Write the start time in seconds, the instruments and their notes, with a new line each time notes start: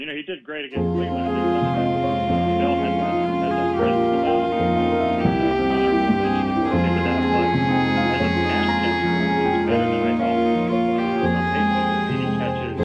0.75 felt piano F2 G#4, analog synth pad G#3 F4 C5, violin F4
0.94 felt piano F4
1.11 felt piano C4
1.26 cello G#4, felt piano G#4 F5
1.44 felt piano F4
1.61 felt piano C3
1.77 cello C4, felt piano C4 D#5
1.94 felt piano G#4
2.03 felt piano C#5
2.12 felt piano F4
2.27 felt piano F2, analog synth pad F5
2.45 felt piano F4
2.63 felt piano C#4
2.78 cello C#4, felt piano G#4
2.95 felt piano F4
3.02 cello D#4
3.12 felt piano F3
3.26 felt piano C#4, cello F4
3.46 felt piano G#4
3.50 cello G#4
3.63 felt piano F4
3.77 felt piano A#1 A#4, analog synth pad A#3, violin F4, cello G4
3.95 felt piano F4
4.12 felt piano C#4
4.26 cello F4, felt piano A#4 G5
4.44 felt piano F4
4.52 cello D#4
4.59 felt piano F2
4.76 felt piano C#4 F5
4.92 felt piano A#4
4.99 felt piano E5
5.09 felt piano F4
5.24 felt piano C2, analog synth pad G3 G4 C5, cello E4, violin G4
5.42 felt piano E4
5.50 cello G4
5.59 felt piano C4
5.75 felt piano G4
5.92 felt piano E4
6.09 felt piano G2
6.24 felt piano C4, cello G#4
6.40 felt piano G4
6.47 cello G4
6.56 felt piano E4
6.71 felt piano F2 C5, analog synth pad G#3 F4, cello F4, violin G#4
6.89 felt piano F4
7.06 felt piano C4
7.20 cello C4, felt piano G#4 G#5
7.38 felt piano F4
7.44 cello C#4
7.54 felt piano C3
7.69 felt piano C4 G5, cello D#4
7.87 felt piano G#4
7.97 felt piano F5
8.04 felt piano F4
8.18 felt piano F2 C#5, cello C#4, analog synth pad G#4
8.36 felt piano F4
8.45 cello D#4
8.53 felt piano G#3
8.68 cello F4, felt piano G#4 A#5
8.85 felt piano F4
8.93 cello C#4
9.02 felt piano F3
9.19 felt piano G#3 G#5
9.36 felt piano G#4
9.45 felt piano G5
9.52 felt piano F4
9.69 felt piano A#2 A#4, analog synth pad A#3 C#5, cello D#4, violin F4
9.86 felt piano F4
10.02 felt piano A#3
10.19 cello C#4, violin F4, felt piano C#5 F5
10.36 felt piano F4
10.45 cello D#4
10.54 felt piano F3
10.70 felt piano A#3 C#5, cello F4, violin F4
10.88 felt piano C#5
10.98 violin G4
11.05 felt piano F4
11.21 felt piano F2 C5, analog synth pad G#3 C5 G5, cello G#4, violin G#4
11.40 felt piano G4
11.57 felt piano G#3
11.74 felt piano C5
11.91 felt piano G4
12.09 felt piano C3
12.26 felt piano G#3
12.44 felt piano C5
12.61 felt piano G4
12.76 felt piano F2 G#4, analog synth pad G#3 F4 C5, cello C4, violin G#4